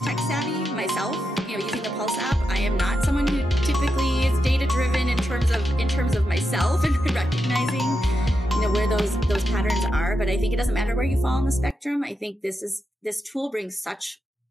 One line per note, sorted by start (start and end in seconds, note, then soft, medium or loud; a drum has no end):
0.00 0.39 A#2 loud
0.00 2.28 C#3 medium
0.00 0.40 F#3 medium
0.00 0.40 A#3 medium
0.00 0.40 D#4 medium
0.00 0.40 F#4 medium
0.00 0.16 C6 medium
0.07 cross-stick medium
0.18 0.40 A#5 medium
0.18 closed hi-hat medium
0.41 4.19 F3 medium
0.41 6.09 G#3 medium
0.41 2.30 A#3 medium
0.41 6.09 F4 medium
0.41 closed hi-hat medium
0.65 closed hi-hat medium
0.89 2.04 C6 medium
0.89 closed hi-hat medium
1.13 closed hi-hat medium
1.37 snare loud
1.37 closed hi-hat medium
1.61 closed hi-hat medium
1.68 closed hi-hat medium
1.73 cross-stick medium
1.73 closed hi-hat medium
1.84 closed hi-hat medium
2.08 2.31 A#5 medium
2.08 closed hi-hat medium
2.14 closed hi-hat medium
2.20 closed hi-hat medium
2.26 closed hi-hat medium
2.32 2.78 F1 loud
2.32 4.21 C3 medium
2.32 4.20 G#4 medium
2.32 kick loud
2.32 closed hi-hat medium
2.56 closed hi-hat medium
2.79 3.02 F1 loud
2.79 3.71 F6 medium
2.79 closed hi-hat medium
3.03 3.41 F1 loud
3.03 kick loud
3.03 closed hi-hat medium
3.27 snare loud
3.27 closed hi-hat medium
3.39 3.50 F2 loud
3.51 4.20 C2 loud
3.51 closed hi-hat medium
3.57 closed hi-hat medium
3.63 closed hi-hat medium
3.69 closed hi-hat medium
3.74 3.97 C#6 medium
3.74 closed hi-hat medium
3.88 cross-stick medium
3.98 4.21 C6 medium
3.98 closed hi-hat medium
4.22 4.45 C#2 loud
4.22 6.11 C#3 medium
4.22 6.11 F3 medium
4.22 6.11 C4 medium
4.22 closed hi-hat medium
4.46 5.07 C#2 loud
4.46 kick medium
4.46 closed hi-hat medium
4.70 5.61 C#6 medium
4.70 closed hi-hat medium
4.94 cross-stick loud
4.94 closed hi-hat medium
5.06 5.25 C2 loud
5.18 snare loud
5.18 closed hi-hat medium
5.24 5.41 C#2 loud
5.41 6.10 C#2 loud
5.41 kick loud
5.41 closed hi-hat medium
5.47 closed hi-hat medium
5.53 cross-stick medium
5.53 closed hi-hat medium
5.59 closed hi-hat medium
5.65 closed hi-hat medium
5.89 closed hi-hat medium
6.13 6.38 D#2 loud
6.13 9.90 C#3 medium
6.13 8.01 F#3 medium
6.13 9.90 A#3 medium
6.13 8.01 D#4 medium
6.13 8.01 F#4 loud
6.13 kick loud
6.13 closed hi-hat medium
6.37 6.59 A#2 loud
6.37 closed hi-hat medium
6.60 6.83 D#2 loud
6.60 7.52 D#6 medium
6.60 closed hi-hat medium
6.84 7.30 D#2 loud
6.84 kick loud
6.84 closed hi-hat medium
7.08 snare loud
7.08 closed hi-hat medium
7.32 8.00 A#2 loud
7.32 closed hi-hat medium
7.38 closed hi-hat medium
7.44 closed hi-hat medium
7.50 closed hi-hat medium
7.55 7.78 C6 medium
7.55 closed hi-hat medium
7.68 cross-stick loud
7.80 8.02 A#5 medium
7.80 closed hi-hat medium
8.03 8.26 A#1 loud
8.03 9.92 F3 medium
8.03 9.92 G#3 medium
8.03 9.92 F4 loud
8.03 closed hi-hat medium
8.27 9.19 A#1 loud
8.27 kick medium
8.27 closed hi-hat medium
8.51 9.66 C6 medium
8.51 closed hi-hat medium
8.75 closed hi-hat medium
8.99 snare loud
8.99 closed hi-hat medium
9.22 9.91 A#1 loud
9.22 kick loud
9.22 closed hi-hat medium
9.30 closed hi-hat medium
9.35 cross-stick medium
9.35 closed hi-hat medium
9.46 closed hi-hat medium
9.70 9.93 A#5 medium
9.70 closed hi-hat medium
9.76 closed hi-hat medium
9.82 closed hi-hat medium
9.88 closed hi-hat medium
9.94 10.39 F1 loud
9.94 11.71 C3 medium
9.94 11.71 F3 medium
9.94 11.71 G#3 medium
9.94 11.71 F4 medium
9.94 11.71 G#4 medium
10.41 10.64 F1 loud
10.65 11.02 F1 loud
11.01 11.12 F2 medium
11.13 11.71 C2 loud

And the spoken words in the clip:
tech savvy. Myself, you know, using the Pulse app, I am not someone who typically is data driven in terms of in terms of myself and recognizing you know where those those patterns are but i think it doesn't matter where you fall on the spectrum i think this is this tool brings such